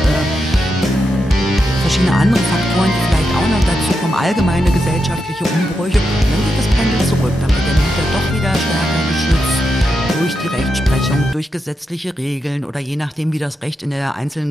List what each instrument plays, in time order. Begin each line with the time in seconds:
Already playing: picked electric bass D#2, distorted electric guitar D#3 A#3 D#4, lead electric guitar D#4
0.04 kick, open hi-hat
0.53 picked electric bass F#2, distorted electric guitar F#3 C#4 F#4, kick
0.81 picked electric bass C2, distorted electric guitar C3 G3, snare, open hi-hat
1.31 picked electric bass G2, distorted electric guitar G3 D4 G4, kick
1.58 picked electric bass C2, distorted electric guitar C3 G3 C4, kick, open hi-hat
2.08 picked electric bass C2, distorted electric guitar C3 G3
2.12 lead electric guitar A#5
2.25 lead electric guitar G5
2.35 picked electric bass A#1, distorted electric guitar A#2 F3 A#3, lead electric guitar F5, snare, open hi-hat
2.49 lead electric guitar G5
2.61 lead electric guitar F5
2.74 lead electric guitar D#5
2.87 lead electric guitar C5
3.00 lead electric guitar D#5
3.12 picked electric bass F1, distorted electric guitar F2 C3 F3, lead electric guitar C5, kick, open hi-hat
3.39 lead electric guitar A4
3.62 picked electric bass D#2, distorted electric guitar D#3 A#3 D#4, kick
3.89 muted picked electric bass stroke, muted distorted electric guitar stroke, snare, open hi-hat
4.39 picked electric bass F1, distorted electric guitar F2 C3
4.66 picked electric bass F1, distorted electric guitar F2 C3, kick, open hi-hat
5.17 muted picked electric bass stroke, muted distorted electric guitar stroke
5.44 snare, open hi-hat
5.94 picked electric bass G#1, distorted electric guitar G#2 D#3 G#3, kick
6.22 kick, open hi-hat
6.71 picked electric bass B1, distorted electric guitar B2 F#3 B3, kick
6.99 picked electric bass F1, distorted electric guitar F2 C3, snare, open hi-hat
7.49 picked electric bass C2, distorted electric guitar C3 G3 C4, lead electric guitar G5, kick
7.77 picked electric bass F1, distorted electric guitar F2 C3 F3, lead electric guitar F5, kick, open hi-hat
8.04 lead electric guitar G5
8.26 picked electric bass F1, distorted electric guitar F2 C3
8.31 lead electric guitar F5
8.54 picked electric bass D#2, distorted electric guitar D#3 A#3 D#4, lead electric guitar G5, snare, open hi-hat
8.82 lead electric guitar F5
9.09 lead electric guitar G5
9.31 picked electric bass C2, distorted electric guitar C3 G3 C4, lead electric guitar D#5, kick, open hi-hat
9.58 lead electric guitar G5
9.81 picked electric bass A#1, distorted electric guitar A#2 F3 A#3, lead electric guitar D#5, kick
10.09 lead electric guitar G5, muted picked electric bass stroke, muted distorted electric guitar stroke, snare, open hi-hat
10.36 lead electric guitar D#5
10.58 picked electric bass C2, distorted electric guitar C3 G3
10.63 lead electric guitar G5
10.86 picked electric bass C2, distorted electric guitar C3 G3, lead electric guitar D#5, kick, open hi-hat
11.12 lead electric guitar G5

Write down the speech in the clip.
Äh, verschiedene andere Faktoren, die vielleicht auch noch dazu kommen, allgemeine gesellschaftliche Umbrüche. Und dann geht das Pendel zurück. Dann wird der Mieter doch wieder stärker geschützt durch die Rechtsprechung, durch gesetzliche Regeln oder je nachdem, wie das Recht in der einzelnen